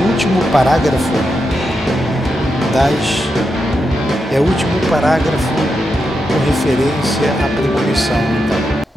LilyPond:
<<
  \new Staff \with { instrumentName = "Lead electric guitar" } { \time 4/4 \key f \major \tempo 4 = 163 <f f'>2. r4 | r1 | r1 | r1 |
r1 | <f f'>8 <g g'>4 <f f'>8 <f f'>8 <f f'>8 <d' d''>8 <d' d''>8 | }
  \new Staff \with { instrumentName = "Distorted electric guitar" } { \clef bass \time 4/4 \key f \major <f a c' f'>8 <f a c' f'>8 <f a c' f'>8 <f a c' f'>8 <f a c' f'>8 <f a c' f'>8 <f a c' f'>8 <f a c' f'>8 | r1 | r1 | <f, c f>8 <a, e a>8 <f, c>8 <f, c>8 <g, d g>8 <f, c f>4 <a, e a>8 |
<g, d g>4. <f, c f>4 <g, d g>8 <f, c f>4 | <d a d'>8 <d a>8 <d a>8 <d a d'>8 <d a>8 <d a>8 <d a d'>8 <d a>8 | }
  \new Staff \with { instrumentName = "Distorted electric guitar" } { \clef bass \time 4/4 \key f \major <f, c f>8 <f, c f>8 <f, c f>8 <f, c f>8 <f, c f>8 <f, c f>8 <f, c f>8 <f, c f>8 | <f, c f>8 <a, e a>8 <f, c>8 <f, c>8 <g, d g>8 <f, c f>4 <a, e a>8~ | <a, e a>8 <d a d'>8 <f, c>8 <bes, f bes>8 <f, c>8 <d a d'>8 r4 | <f, c f>8 <a, e a>8 <f, c>8 <f, c>8 <g, d g>8 <f, c f>4 <a, e a>8 |
<g, d g>4. <f, c f>4 <g, d g>8 <f, c f>4 | <d a d'>8 <d a>8 <d a>8 <d a d'>8 <d a>8 <d a>8 <d a d'>8 <d a>8 | }
  \new Staff \with { instrumentName = "Distorted electric guitar" } { \clef bass \time 4/4 \key f \major <f, c f>4. <f, c f>2 r8 | <f, c f>8 <a, e a>8 <f, c>8 <f, c>8 <g, d g>8 <f, c f>4 <a, e a>8~ | <a, e a>8 <d a d'>8 <f, c>8 <bes, f bes>8 <f, c>8 <d a d'>8 r4 | <f, c f>8 <a, e a>8 <f, c>8 <f, c>8 <g, d g>8 <f, c f>4 <a, e a>8 |
<g, d g>4. <f, c f>4 <g, d g>8 <f, c f>4 | <d a d'>8 <d a d'>8 <d a d'>8 <d a d'>8 <d a d'>8 <d a d'>8 <d a d'>8 <d a d'>8 | }
  \new Staff \with { instrumentName = "Picked electric bass" } { \clef bass \time 4/4 \key f \major f,,4 f,,8 c,8 f,,8 f,,8 f,8 f,,8 | f,,8 a,,8 f,,8 f,,8 g,,8 f,,4 a,,8~ | a,,8 d,8 f,,8 bes,,8 f,,8 d,8 r4 | f,,8 a,,8 f,,8 f,,8 g,,8 f,,4 a,,8 |
g,,4. f,,4 g,,8 f,,4 | d,8 d,8 a,8 d,8 d,4 d,8 d,8 | }
  \new DrumStaff \with { instrumentName = "Drums" } \drummode { \time 4/4 r4 <hho sn>4 <hho bd>8 bd8 <hho sn>4 | <cymc bd>4 <cymc sn>4 <cymc bd>8 bd8 <cymc sn>8 <cymc bd>8 | cymc4 <cymc sn>4 <cymc bd>8 bd8 <cymc sn>4 | <cymc bd>4 <cymc sn>4 <cymc bd>8 bd8 <cymc sn>4 |
<cymc bd>4 <cymc sn>8 bd8 sn4 sn8 sn8 | <cymc bd>4 <cymc sn>8 bd8 <cymc bd>4 <cymc sn>8 bd8 | }
>>